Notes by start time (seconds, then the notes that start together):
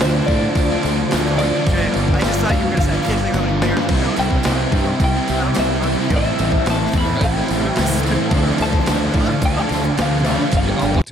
Already playing: F4 C5 D5 A5
0.00 D2 D3 F3 D4 F4 C5, snare, tambourine, crash
0.04 A3 D4
0.15 muted overdriven electric guitar stroke
0.27 A2 D3 A3 D4 D5, kick, tambourine, crash
0.31 F3 A3 D4 F4
0.44 muted overdriven electric guitar stroke
0.55 D2 D3 A3 D4, kick, tambourine, crash
0.70 A3 D4 F4
0.75 F3
0.83 D2 D3 F3 A3 F4, tambourine, crash
0.88 D4
1.00 muted overdriven electric guitar stroke
1.11 D2 D3 D4 F4, snare, tambourine, crash
1.15 F3 A3 D4
1.38 D3 F3 F4 D5, tambourine, crash
1.43 A3 D4
1.54 A3 D4 F4
1.58 F3
1.67 G1 G2 D3 F3 G3 B3 D4 F4 B4 G5, kick, tambourine, crash
1.93 G1 G2 D3 G3, tambourine, crash
1.98 F3 B3 D4
2.08 kick
2.21 G1 G2 D3 G3 F4, snare, tambourine, crash
2.25 F3 B3 D4
2.37 muted overdriven electric guitar stroke
2.48 D2 G2 D3 G3 F4 F5, kick, crash
2.52 F3 B3 D4, tambourine
2.64 muted overdriven electric guitar stroke
2.76 G1 G2 D3 G3 F5, kick, crash
2.80 tambourine
2.91 F3 B3 D4 F4
3.05 G1 G2 D3 F3 G3 B3 D4 F4, tambourine, crash
3.20 muted overdriven electric guitar stroke
3.33 G1 G2 D3 F3 G3 B3 D4 F4, snare, tambourine
3.61 G2 D3 F3 G3 B3 D4 F4, snare, tambourine
3.76 F3 B3 D4 F4, snare
3.88 C2 C3 G3 C4 E4, kick, crash
3.93 E4 C5
4.16 C2 C3 G3 C4 E4 G5, tambourine, crash
4.31 kick
4.43 C2 C3 G3 C4, snare, tambourine, crash
4.48 E4
4.59 muted overdriven electric guitar stroke
4.72 G2 C3 G3 C4 E4, kick, tambourine, crash
4.87 muted overdriven electric guitar stroke
5.00 C2 C3 G3 C4, kick, tambourine, crash
5.04 G5
5.13 C4 E4
5.17 G3
5.27 C2 C3 G3 C4 E4, tambourine, crash
5.43 muted overdriven electric guitar stroke
5.54 C3 G3 C4 E4, snare, tambourine, crash
5.58 C2 E5
5.82 C3 G3 C4 E4, tambourine, crash
5.97 G3 C4 E4
6.10 A1 A2 E3 A3 C4 E4 A4, kick, crash
6.16 E5
6.37 A1 A2 E3 A3 C4 E4, tambourine, crash
6.52 kick
6.66 A1 A2 E3 A3 C4 E4, snare, tambourine, crash
6.70 A5
6.79 muted overdriven electric guitar stroke
6.94 E2 A2 E3 A3 C4 E4, kick, tambourine, crash
6.98 B5
7.09 muted overdriven electric guitar stroke
7.21 A1 A2 E3 A3 G5, kick, tambourine, crash
7.36 A3 C4 E4
7.48 A1 A2 E3 A3, tambourine, crash
7.53 C4 E4
7.63 muted overdriven electric guitar stroke
7.75 C#2 A2 E3 A3 C4 E4, snare, tambourine, crash
8.03 A2 E3 A3 C4 E4, tambourine, crash
8.18 A3 C4 E4
8.31 D2 D3 F3 A3 D4 F5, kick, crash
8.58 D2 D3 F3 A3 D4, tambourine, crash
8.62 A5
8.73 kick
8.86 D2 D3 F3 A3 D4, snare, tambourine, crash
9.02 muted overdriven electric guitar stroke
9.14 A2 D3 F3 A3, kick, tambourine, crash
9.18 D4
9.29 muted overdriven electric guitar stroke
9.41 D2 D3 A3 D4, kick, tambourine, crash
9.46 A5
9.57 F3 A3 D4
9.69 D2 D3 A3 D4, tambourine, crash
9.74 F3 A3 D4
9.86 G5, muted overdriven electric guitar stroke
9.97 D2 D3 F3 A3, snare, tambourine, crash
10.01 D4 F5
10.24 D3 A3 D4, tambourine, crash
10.28 F3 A3 D4
10.38 F3 A3 D4
10.52 G1 G2 D3 F3 G3 G4 B4, kick, tambourine, crash
10.56 B3 D4 G5
10.80 G1 G2 D3 F3 G3 B3 D4, tambourine, crash
10.95 kick